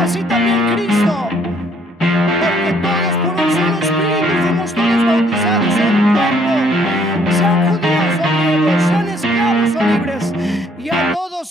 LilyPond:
\new Staff \with { instrumentName = "Overdriven electric guitar" } { \clef bass \time 4/4 \key f \minor \tempo 4 = 108 f,8 <bes, bes>8. r16 <aes, aes>16 f,8 f,16 f,8 r8 <f, f>8 | <f, f>16 <g, g>8 f,16 <f, f>8. r16 <ees ees'>16 <f, f>16 r16 <ees ees'>8. <f, f>8 | f,8 <bes, bes>8. r16 <aes, aes>8 <f, f>16 <bes, bes>16 <aes, aes>8 <des des'>16 <c c'>8. | <f, f>16 <g, g>8 f,16 <f, f>8. r16 <ees ees'>16 <f, f>16 r16 <ees ees'>8. <f, f>8 |
f,8 <bes, bes>8. r16 <aes, aes>16 f,8 f,16 f,8 r8 <f, f>8 | }